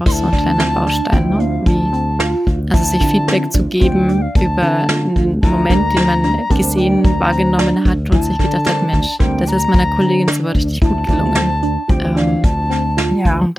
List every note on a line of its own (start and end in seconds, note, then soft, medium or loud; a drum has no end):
0.06 0.28 D2 medium
0.06 0.26 E4 medium
0.06 0.13 C6 loud
0.06 kick loud
0.06 crash medium
0.12 1.15 A5 loud
0.32 0.99 D2 medium
0.32 0.52 D4 medium
0.32 kick medium
0.32 snare soft
0.32 closed hi-hat medium
0.58 0.77 F3 medium
0.58 0.78 C4 medium
0.58 0.79 C4 medium
0.58 0.78 E4 medium
0.58 snare medium
0.58 closed hi-hat medium
0.85 1.05 D4 medium
0.85 snare soft
0.85 closed hi-hat medium
1.12 1.57 D2 medium
1.12 1.88 F3 medium
1.12 1.32 C4 medium
1.12 1.88 C4 medium
1.12 1.88 E4 medium
1.12 1.42 G5 medium
1.12 kick medium
1.12 closed hi-hat medium
1.39 1.79 D4 medium
1.39 1.68 F5 medium
1.39 closed hi-hat medium
1.66 2.33 D2 medium
1.66 2.47 A5 medium
1.66 kick loud
1.66 closed hi-hat medium
1.93 2.13 C4 medium
1.93 closed hi-hat medium
2.19 2.59 F4 medium
2.19 snare medium
2.19 closed hi-hat medium
2.47 2.69 D2 medium
2.47 kick medium
2.47 closed hi-hat medium
2.73 2.96 D2 medium
2.73 2.93 E4 medium
2.73 3.50 A5 loud
2.73 kick loud
2.73 closed hi-hat medium
3.00 3.45 D3 medium
3.00 3.75 F3 medium
3.00 3.76 C4 soft
3.00 3.20 D4 medium
3.00 3.76 E4 medium
3.00 kick medium
3.00 closed hi-hat medium
3.28 3.47 C4 medium
3.28 snare medium
3.28 closed hi-hat medium
3.54 3.66 D2 medium
3.54 3.74 D4 medium
3.54 kick medium
3.54 closed hi-hat medium
3.80 4.26 D2 medium
3.80 3.99 F3 medium
3.80 4.00 C4 medium
3.80 4.01 C4 medium
3.80 4.00 F4 medium
3.80 4.23 G5 medium
3.80 kick medium
3.80 closed hi-hat medium
4.08 4.48 D4 medium
4.08 closed hi-hat medium
4.22 4.37 F5 medium
4.35 4.57 D2 medium
4.35 5.16 A5 medium
4.35 kick loud
4.35 closed hi-hat medium
4.62 5.06 D3 medium
4.62 4.82 C4 medium
4.62 closed hi-hat medium
4.89 5.29 F4 medium
4.89 snare loud
4.89 closed hi-hat medium
5.16 5.38 D2 medium
5.16 kick medium
5.16 closed hi-hat medium
5.42 5.65 D2 loud
5.42 5.63 E4 medium
5.42 6.53 A#5 loud
5.42 kick loud
5.42 closed hi-hat medium
5.68 6.37 D2 medium
5.68 5.88 G3 medium
5.68 5.88 A#3 medium
5.68 5.88 D4 medium
5.68 5.90 D4 medium
5.68 kick medium
5.68 snare soft
5.68 closed hi-hat medium
5.96 6.17 C4 medium
5.96 snare medium
5.96 closed hi-hat medium
6.23 6.43 D4 medium
6.23 snare soft
6.23 closed hi-hat medium
6.49 6.95 D2 medium
6.49 7.25 G3 medium
6.49 7.25 A#3 medium
6.49 6.70 C4 medium
6.49 7.26 D4 medium
6.49 6.77 A5 medium
6.49 kick medium
6.49 closed hi-hat medium
6.77 7.17 D4 medium
6.77 7.02 G5 medium
6.77 closed hi-hat medium
7.04 7.71 D2 medium
7.04 7.81 A#5 medium
7.04 kick loud
7.04 closed hi-hat medium
7.31 7.51 C4 medium
7.31 closed hi-hat medium
7.58 7.98 D4 medium
7.58 snare loud
7.58 closed hi-hat medium
7.85 8.08 D2 medium
7.85 kick medium
7.85 closed hi-hat medium
8.12 8.34 D2 medium
8.12 8.32 E4 medium
8.12 9.16 A5 loud
8.12 kick loud
8.12 closed hi-hat medium
8.39 8.84 D3 medium
8.39 8.59 D4 medium
8.39 kick medium
8.39 snare soft
8.39 closed hi-hat medium
8.65 8.84 G3 medium
8.65 8.85 A#3 medium
8.65 8.86 C4 medium
8.65 8.85 D4 medium
8.65 snare loud
8.65 closed hi-hat medium
8.93 9.04 D2 medium
8.93 9.13 D4 medium
8.93 kick medium
8.93 snare soft
8.93 closed hi-hat medium
9.19 9.65 D2 loud
9.19 9.38 G3 medium
9.19 9.39 A#3 medium
9.19 9.39 C4 medium
9.19 9.50 G5 medium
9.19 kick medium
9.19 snare soft
9.19 closed hi-hat medium
9.47 9.87 D4 medium
9.47 10.28 A#5 loud
9.47 closed hi-hat medium
9.74 9.96 D2 medium
9.74 kick loud
9.74 closed hi-hat medium
10.00 10.45 D3 medium
10.00 10.21 C4 medium
10.00 closed hi-hat medium
10.28 10.68 D4 medium
10.28 snare loud
10.28 closed hi-hat medium
10.55 10.77 D2 medium
10.55 kick medium
10.55 closed hi-hat medium
10.81 11.04 D2 medium
10.81 11.02 E4 medium
10.81 11.93 A5 loud
10.81 kick loud
10.81 closed hi-hat medium
11.07 11.76 D2 medium
11.07 11.46 F3 medium
11.07 11.46 C4 medium
11.07 11.30 D4 medium
11.07 11.46 E4 medium
11.07 kick medium
11.07 closed hi-hat medium
11.35 11.56 C4 medium
11.35 snare medium
11.35 closed hi-hat medium
11.62 11.83 D4 medium
11.62 closed hi-hat medium
11.88 12.35 D2 medium
11.88 12.65 F3 medium
11.88 12.65 C4 medium
11.88 12.10 C4 medium
11.88 12.65 G4 medium
11.88 12.20 G5 medium
11.88 kick medium
11.88 closed hi-hat medium
12.16 12.56 D4 medium
12.16 12.46 F5 medium
12.16 snare soft
12.16 closed hi-hat medium
12.44 13.11 D2 medium
12.44 13.25 A5 medium
12.44 kick loud
12.44 closed hi-hat medium
12.70 12.90 C4 medium
12.70 snare soft
12.70 closed hi-hat medium
12.97 13.37 F4 medium
12.97 snare loud
12.97 closed hi-hat medium
13.25 13.47 D2 medium
13.25 kick medium
13.25 closed hi-hat medium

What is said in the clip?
auch so ein kleiner Baustein, ne? Wie also sich Feedback zu geben über einen Moment, den man gesehen, wahrgenommen hat und sich gedacht hat, Mensch, das ist meiner Kollegin aber richtig gut gelungen. Ähm, ja. Und